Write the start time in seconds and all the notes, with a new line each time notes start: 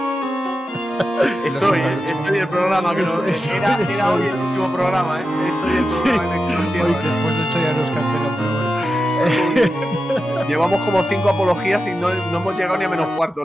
Already playing: C#4 A#4 C#5
0.21 C4 G#4
0.44 F#4
0.68 A#3 F4 F5
0.90 D#5
1.13 C#5
1.37 C5
1.59 C3 D#4 A4 A5
2.05 D3 D#3
2.51 D#3 G3 C5 G5
2.96 A3 F5
3.19 D#5
3.42 C#3 A#3 A#4 F5
3.87 A#2 C#4 G#4
4.10 F#4
4.32 C3 C4 F4 D#5
4.77 C#3 A#3 F4
5.00 F#4
5.22 D#3 C4 G#4 C5
5.44 C#4
5.66 D#2 D#4
5.90 F#4
6.12 F2 F4 A#4 D#5
6.56 F#2 D#4 A4
6.79 C#4
7.01 A2 C4 F5
7.09 D#5
7.16 F5
7.25 A#3
7.47 C3 A3
7.70 A#3
7.92 A#2 C4 F4 F5
8.15 C#4
8.38 A2 D#4 C5
8.60 F4
8.83 B2 D#4 B4 B5
9.27 D#3 B4
9.72 C#3 C#4 A#4 C#5
9.95 B4
10.17 B2 C#5 D#5
10.40 D#5
10.62 A#2 D4 D5 F5
11.08 G#2 F4 G#5
11.31 D#4
11.54 A#2 D4 A#4 F#5
12.00 G#2 F4 F5
12.47 D#3 F#4 D#5 F#5
12.71 G#4
12.95 F#4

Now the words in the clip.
Es hoy, ¿eh? Es hoy el programa. Que Es- nos- es era era hoy hoy. el último programa, ¿eh? Es hoy el programa Sí. en el que nos hoy, después de esto ya nos cancelan, pero bueno. Llevamos como cinco apologías y no, no hemos llegado ni a menos cuarto,